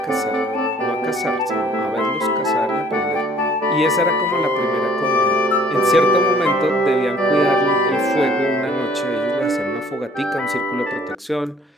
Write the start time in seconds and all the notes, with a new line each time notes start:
0.07 A2 C4 A4 D5 F#5
0.32 C4 A4 D5
0.44 G5
0.54 C4 A4 D5 A5
0.78 B2 B3 G4 D5 G5
1.02 B3 G4 D5
1.14 F#5
1.25 B3 G4 D5 G5
1.38 A5
1.49 C3 A3 E4 E5 G5
1.73 A3 E4 E5
1.96 A3 E4 E5 C6
2.20 C3 A3 E4 E5 B5
2.43 A3 E4 E5 A5
2.67 A3 E4 E5 G5
2.90 D3 A3 F#4 D5 F#5
3.13 A3 F#4 D5 G5
3.37 A3 F#4 D5 A5
3.61 D3 A3 F#4 D5 B5
3.85 A3 F#4 D5
4.08 A3 F#4 D5
4.32 C3 C6
4.54 A3 F#4 D5
5.02 C3 D6
5.26 A3 F#4 D5
5.51 E6
5.73 B2 G3 G4 D5 D6
5.97 G3 G4 D5
6.45 C3 G3 G4 E5 C6
6.69 G3 G4 E5
7.17 B2 G3 G4 D5
7.42 G5
7.66 B5
7.91 A2 C4 E4 C5 G5
8.16 F#5
8.30 F#4
8.42 E5
8.65 D3 D4 G4 B4 D5
9.40 D4 A4
9.66 F#4
9.91 A4
10.13 G2 D4 G4 G5 E6
10.38 B5
10.86 F#2 D4 A4 A5 D6
11.11 F#5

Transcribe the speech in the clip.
cazar. No a cazar, sino a verlos cazar y aprender. Y esa era como la primera comunión. En cierto momento debían cuidar el fuego una noche, ellos les hacían una fogatica, un círculo de protección,